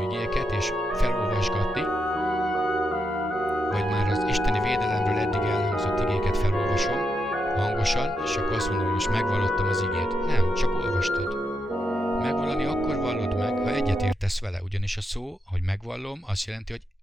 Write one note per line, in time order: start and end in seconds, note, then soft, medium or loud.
0.00 1.71 A#2 soft
0.00 0.14 F#3 soft
0.00 0.15 B5 soft
0.12 0.93 F3 soft
0.12 0.91 G#4 soft
0.12 0.92 C#5 medium
0.12 0.50 C#6 soft
0.51 0.90 A#5 soft
0.90 1.75 F#3 soft
0.90 1.75 F#4 soft
0.90 1.34 D#5 medium
0.90 1.74 A#5 soft
1.32 1.74 C#5 medium
1.74 2.45 D#2 soft
1.74 2.16 D#3 soft
1.74 2.18 F#4 soft
1.74 2.93 F#5 medium
1.74 2.18 D#6 soft
2.15 2.55 F#3 soft
2.15 2.56 D#4 soft
2.15 2.56 B5 soft
2.54 3.23 D#2 soft
2.54 2.94 D#3 soft
2.54 2.95 F#4 soft
2.54 2.94 D#6 soft
2.92 3.32 F#3 soft
2.92 3.31 D#4 soft
2.92 3.33 F5 medium
2.92 3.30 B5 soft
3.31 4.01 D#2 soft
3.31 3.73 D#3 soft
3.31 3.73 F#4 soft
3.31 3.73 F#5 medium
3.31 3.72 D#6 soft
3.71 4.10 F#3 soft
3.71 4.10 D#4 soft
3.71 4.11 G#5 medium
3.71 4.10 B5 soft
4.10 4.82 D#2 soft
4.10 4.52 F#3 soft
4.10 4.53 D#4 soft
4.10 5.30 F#5 medium
4.10 4.52 G#5 soft
4.50 4.93 G#3 soft
4.50 4.93 F#4 soft
4.50 4.93 B5 soft
4.91 5.64 D#2 medium
4.91 5.34 F#3 soft
4.91 5.33 D#4 soft
4.91 5.34 G#5 soft
5.32 5.72 G#3 soft
5.32 5.71 F#4 soft
5.32 5.74 F5 medium
5.32 5.73 B5 soft
5.71 6.43 D#2 medium
5.71 6.14 F#3 soft
5.71 6.14 D#4 soft
5.71 6.12 D#5 medium
5.71 6.13 G#5 soft
6.11 6.51 G#3 soft
6.11 6.51 F#4 soft
6.11 6.50 B5 soft
6.51 7.23 C#2 soft
6.51 6.94 F3 soft
6.51 6.93 F4 soft
6.51 7.35 C#5 medium
6.51 6.93 F5 soft
6.92 7.35 G#3 soft
6.92 7.33 G#4 soft
6.92 7.35 G#5 soft
7.31 8.07 C#2 soft
7.31 7.77 F3 soft
7.31 7.76 F4 soft
7.31 7.57 F5 soft
7.31 7.76 F#5 medium
7.74 8.05 G#3 soft
7.74 8.04 G#4 soft
7.74 8.16 F5 medium
7.74 8.18 G#5 soft
8.16 8.93 D#2 soft
8.16 8.62 D#3 soft
8.16 8.60 F#4 soft
8.16 8.60 C#5 medium
8.16 8.62 D#6 soft
8.59 9.04 F#3 soft
8.59 9.02 D#4 soft
8.59 9.03 B4 soft
8.59 9.03 B5 soft
9.03 9.82 C#2 soft
9.03 9.50 A#3 soft
9.03 9.48 F#4 soft
9.03 9.94 B4 medium
9.03 9.50 A#5 soft
9.47 9.95 F#3 soft
9.47 9.93 A#4 soft
9.47 9.95 C#6 soft
9.92 10.72 C#2 soft
9.92 10.40 A#3 soft
9.92 10.39 F#4 soft
9.92 11.27 A#4 soft
9.92 10.41 A#5 soft
10.37 10.82 F#3 soft
10.37 10.82 A#4 soft
10.37 10.82 C#6 soft
10.82 11.60 C#2 soft
10.82 11.29 F3 soft
10.82 11.29 F4 soft
10.82 11.29 F6 soft
11.27 11.69 G#3 soft
11.27 11.69 G#4 soft
11.27 11.69 C#6 soft
11.69 13.37 F#2 soft
11.69 12.53 A#3 medium
11.69 12.48 A#4 soft
11.69 14.12 D#5 soft
11.69 12.48 A#5 soft
12.52 12.95 D#4 medium
12.52 14.12 G#4 soft
12.52 13.04 F#5 soft
12.94 13.17 C#4 medium
13.16 13.34 A#3 medium
13.35 14.12 G#2 soft
13.35 13.76 B3 medium
13.35 14.12 F#5 soft
13.74 13.97 C#4 medium
13.96 14.12 B3 medium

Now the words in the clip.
igéket és felolvasgatni, vagy már az isteni védelemről eddig elhangzott igéket felolvasom, hangosan, és akkor azt mondom, hogy most megvallottam az igét. Nem, csak olvastad. Megvallani akkor vallod meg, ha egyetértesz vele, ugyanis a szó, hogy megvallom, azt jelenti, hogy